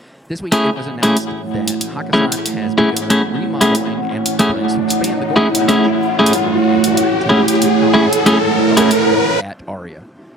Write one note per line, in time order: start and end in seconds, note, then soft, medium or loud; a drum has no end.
0.52 0.69 A3 medium
0.52 9.42 A3 medium
0.52 0.69 C#4 medium
0.52 9.42 E4 medium
0.52 0.69 E4 medium
0.52 0.69 G#4 medium
0.52 9.42 C#5 medium
0.52 9.42 F#5 medium
0.52 closed hi-hat medium
0.52 riser medium
1.03 1.16 A3 medium
1.03 1.16 C#4 medium
1.03 1.16 E4 medium
1.03 1.16 G#4 medium
1.03 closed hi-hat medium
1.17 closed hi-hat soft
1.68 closed hi-hat medium
1.81 closed hi-hat medium
2.13 2.24 A3 medium
2.13 2.24 C#4 medium
2.13 2.24 E4 medium
2.13 2.24 G#4 medium
2.32 closed hi-hat medium
2.46 closed hi-hat medium
2.78 2.89 A3 medium
2.78 2.89 C#4 medium
2.78 2.89 E4 medium
2.78 2.89 G#4 medium
2.97 closed hi-hat medium
3.10 3.21 A3 loud
3.10 3.21 C#4 medium
3.10 3.21 E4 medium
3.10 3.21 G#4 medium
3.10 closed hi-hat medium
3.61 3.74 A3 medium
3.61 3.74 C#4 medium
3.61 3.74 E4 medium
3.61 3.74 G#4 medium
3.61 closed hi-hat medium
3.75 closed hi-hat medium
4.26 closed hi-hat medium
4.39 4.50 A3 medium
4.39 4.50 C#4 medium
4.39 4.50 E4 medium
4.39 4.50 G#4 medium
4.39 closed hi-hat medium
4.90 closed hi-hat medium
5.04 closed hi-hat medium
5.36 5.47 A3 medium
5.36 5.47 C#4 medium
5.36 5.47 E4 medium
5.36 5.47 G#4 medium
5.55 closed hi-hat medium
5.68 5.86 A3 medium
5.68 5.86 C#4 medium
5.68 5.86 E4 medium
5.68 5.86 G#4 loud
5.68 closed hi-hat medium
6.19 6.32 A3 medium
6.19 6.32 C#4 medium
6.19 6.32 E4 medium
6.19 6.32 G#4 medium
6.26 closed hi-hat medium
6.33 closed hi-hat medium
6.84 closed hi-hat medium
6.97 closed hi-hat medium
7.29 7.41 A3 medium
7.29 7.41 C#4 medium
7.29 7.40 E4 medium
7.29 7.40 G#4 medium
7.48 closed hi-hat medium
7.62 closed hi-hat medium
7.94 8.05 A3 medium
7.94 8.05 C#4 medium
7.94 8.05 E4 medium
7.94 8.05 G#4 medium
8.13 closed hi-hat medium
8.26 8.37 A3 medium
8.26 8.37 C#4 medium
8.26 8.37 E4 medium
8.26 8.37 G#4 loud
8.26 closed hi-hat soft
8.77 8.90 A3 medium
8.77 8.90 C#4 medium
8.77 8.90 E4 medium
8.77 8.90 G#4 medium
8.77 closed hi-hat medium
8.91 closed hi-hat medium